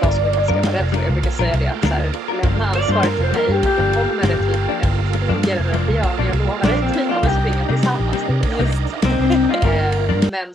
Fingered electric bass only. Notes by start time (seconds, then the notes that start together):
0.03 G1
0.49 G2
0.79 F1
1.09 D2
1.39 A#1
1.53 C2
1.83 D2
2.44 G1
2.88 G2
3.18 F1
3.48 G2
3.79 G1
4.23 G1
4.39 G1
4.83 G1
5.29 G2
5.59 F1
5.89 D2
6.19 A#1
6.33 C2
6.63 A#1
7.23 C2
7.69 C3
7.99 A#1
8.29 C3
8.59 C2
9.03 C2
9.19 C2
9.63 G1
10.09 G2